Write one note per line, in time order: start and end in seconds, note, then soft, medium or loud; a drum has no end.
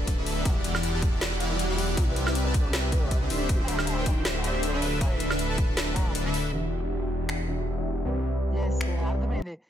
0.00 0.44 D1 loud
0.00 0.15 D3 medium
0.00 0.15 D4 medium
0.00 0.15 A4 medium
0.00 0.15 B4 medium
0.00 0.15 D5 medium
0.07 kick medium
0.07 closed hi-hat medium
0.18 0.43 D3 medium
0.18 0.43 D4 medium
0.18 0.43 A4 medium
0.18 0.43 B4 medium
0.18 0.43 E5 medium
0.26 open hi-hat medium
0.45 1.96 E1 medium
0.45 0.72 E3 loud
0.45 0.72 E4 medium
0.45 0.72 G4 medium
0.45 0.72 D5 medium
0.45 0.72 F#5 loud
0.45 kick loud
0.45 closed hi-hat medium
0.64 closed hi-hat medium
0.75 0.91 E3 medium
0.75 0.91 E4 medium
0.75 0.91 G4 medium
0.75 0.91 D5 medium
0.75 0.91 F#5 loud
0.75 snare soft
0.75 high woodblock medium
0.83 closed hi-hat medium
0.94 1.19 E3 medium
0.94 1.19 E4 medium
0.94 1.19 G4 medium
0.94 1.19 D5 medium
0.94 1.19 A5 loud
1.02 kick loud
1.02 closed hi-hat medium
1.21 1.31 E3 loud
1.21 1.31 E4 medium
1.21 1.31 G4 medium
1.21 1.31 D5 medium
1.21 1.31 F#5 loud
1.21 snare loud
1.21 closed hi-hat medium
1.40 1.67 E3 medium
1.40 1.67 E4 medium
1.40 1.67 G4 medium
1.40 1.67 D5 medium
1.40 1.67 F#5 medium
1.40 closed hi-hat medium
1.59 closed hi-hat medium
1.70 1.95 E3 medium
1.70 1.95 E4 medium
1.70 1.95 G4 medium
1.70 1.95 D5 medium
1.70 1.95 F#5 loud
1.78 open hi-hat medium
1.97 3.29 C2 medium
1.97 2.24 C4 loud
1.97 2.24 G4 medium
1.97 2.24 B4 medium
1.97 2.24 D5 medium
1.97 2.24 E5 loud
1.97 kick loud
1.97 closed hi-hat medium
2.16 closed hi-hat medium
2.27 2.43 C4 medium
2.27 2.43 G4 medium
2.27 2.43 B4 medium
2.27 2.43 D5 medium
2.27 2.43 E5 loud
2.27 snare soft
2.27 high woodblock medium
2.35 closed hi-hat medium
2.46 2.71 C4 medium
2.46 2.71 G4 medium
2.46 2.71 B4 medium
2.46 2.71 D5 medium
2.46 2.71 A5 loud
2.54 kick loud
2.54 closed hi-hat medium
2.73 2.83 C4 loud
2.73 2.83 G4 medium
2.73 2.83 B4 medium
2.73 2.83 D5 medium
2.73 2.83 E5 loud
2.73 snare loud
2.73 closed hi-hat medium
2.92 3.19 C4 medium
2.92 3.19 G4 medium
2.92 3.19 B4 medium
2.92 3.19 D5 medium
2.92 3.19 E5 medium
2.92 kick loud
2.92 closed hi-hat medium
3.11 kick medium
3.11 closed hi-hat medium
3.22 3.47 D3 medium
3.22 3.47 D4 medium
3.22 3.47 G4 medium
3.22 3.47 C5 medium
3.22 3.47 E5 loud
3.30 4.80 D1 medium
3.30 open hi-hat medium
3.49 3.76 D3 loud
3.49 3.76 D4 medium
3.49 3.76 G4 medium
3.49 3.76 C5 medium
3.49 3.76 E5 loud
3.49 kick loud
3.49 closed hi-hat medium
3.68 closed hi-hat medium
3.79 3.95 D3 medium
3.79 3.95 D4 medium
3.79 3.95 G4 medium
3.79 3.95 C5 medium
3.79 3.95 E5 loud
3.79 snare soft
3.79 high woodblock medium
3.87 closed hi-hat medium
3.98 4.23 D3 medium
3.98 4.23 D4 medium
3.98 4.23 G4 medium
3.98 4.23 C5 medium
3.98 4.23 G5 medium
4.06 kick loud
4.06 closed hi-hat medium
4.25 4.35 D3 loud
4.25 4.35 D4 medium
4.25 4.35 G4 medium
4.25 4.35 C5 medium
4.25 4.35 E5 loud
4.25 snare loud
4.25 closed hi-hat medium
4.44 4.71 D3 medium
4.44 4.71 D4 medium
4.44 4.71 G4 medium
4.44 4.71 C5 medium
4.44 4.71 E5 loud
4.44 closed hi-hat medium
4.63 closed hi-hat medium
4.73 4.99 D3 medium
4.73 4.99 D4 medium
4.73 4.99 A4 medium
4.73 4.99 B4 medium
4.73 4.99 E5 loud
4.82 6.51 D1 medium
4.82 open hi-hat medium
5.01 5.28 D3 loud
5.01 5.28 D4 medium
5.01 5.28 A4 medium
5.01 5.28 B4 medium
5.01 5.28 E5 loud
5.01 kick loud
5.01 closed hi-hat medium
5.20 closed hi-hat medium
5.30 5.47 D3 medium
5.30 5.47 D4 medium
5.30 5.47 A4 medium
5.30 5.47 B4 medium
5.30 5.47 E5 loud
5.30 snare soft
5.30 high woodblock medium
5.39 closed hi-hat medium
5.49 5.75 D3 medium
5.49 5.75 D4 medium
5.49 5.75 A4 medium
5.49 5.75 B4 medium
5.49 5.75 A5 loud
5.58 kick loud
5.58 closed hi-hat medium
5.77 5.87 D3 loud
5.77 5.87 D4 medium
5.77 5.87 A4 medium
5.77 5.87 B4 medium
5.77 5.87 E5 loud
5.77 snare loud
5.77 closed hi-hat medium
5.96 6.23 D3 medium
5.96 6.23 D4 medium
5.96 6.23 A4 medium
5.96 6.23 B4 medium
5.96 6.23 D5 medium
5.96 kick loud
5.96 closed hi-hat medium
6.15 closed hi-hat medium
6.25 6.51 D3 medium
6.25 6.51 D4 medium
6.25 6.51 A4 medium
6.25 6.51 B4 medium
6.25 6.51 E5 medium
6.34 open hi-hat medium
6.53 8.03 E1 medium
6.53 6.80 E3 medium
6.53 6.80 D4 medium
6.53 6.80 F#4 medium
6.53 6.80 G4 medium
6.53 6.80 E5 loud
6.82 6.99 E3 medium
6.82 6.99 D4 medium
6.82 6.99 F#4 medium
6.82 6.99 G4 medium
6.82 6.99 E5 medium
7.01 7.27 E3 medium
7.01 7.27 D4 medium
7.01 7.27 F#4 medium
7.01 7.27 G4 medium
7.01 7.27 G5 medium
7.29 7.38 E3 medium
7.29 7.38 D4 medium
7.29 7.38 F#4 medium
7.29 7.38 G4 medium
7.29 7.38 E5 loud
7.29 finger snap medium
7.48 7.75 E3 medium
7.48 7.75 D4 medium
7.48 7.75 F#4 medium
7.48 7.75 G4 medium
7.48 7.75 E5 medium
7.77 8.03 E3 medium
7.77 8.03 D4 medium
7.77 8.03 F#4 medium
7.77 8.03 G4 medium
7.77 8.03 E5 medium
8.05 9.36 C2 medium
8.05 8.32 C4 medium
8.05 8.32 G4 medium
8.05 8.32 B4 medium
8.05 8.32 D5 medium
8.05 8.32 E5 loud
8.34 8.51 C4 medium
8.34 8.51 G4 medium
8.34 8.51 B4 medium
8.34 8.51 D5 medium
8.34 8.51 E5 medium
8.53 8.79 C4 medium
8.53 8.79 G4 medium
8.53 8.79 B4 medium
8.53 8.79 D5 medium
8.53 8.79 A5 medium
8.81 8.90 C4 medium
8.81 8.90 G4 medium
8.81 8.90 B4 medium
8.81 8.90 D5 medium
8.81 8.90 E5 loud
8.81 finger snap medium
9.00 9.27 C4 medium
9.00 9.27 G4 medium
9.00 9.27 B4 medium
9.00 9.27 D5 medium
9.00 9.27 E5 medium
9.29 9.42 D3 medium
9.29 9.42 D4 medium
9.29 9.42 G4 medium
9.29 9.42 C5 medium
9.29 9.42 E5 medium
9.38 9.42 D1 medium